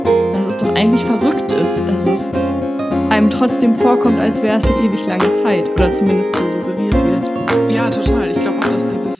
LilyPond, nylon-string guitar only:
\new Staff \with { instrumentName = "Nylon-string guitar" } { \time 4/4 \key aes \major \tempo 4 = 105 bes'4 aes'4 g'8. f'8. g'8 | f'2~ f'8 aes'8 c''4 | c''4 aes'4 g'8 aes'8 c''4 | c''4 bes'4 aes'8 f'8 aes'4 | }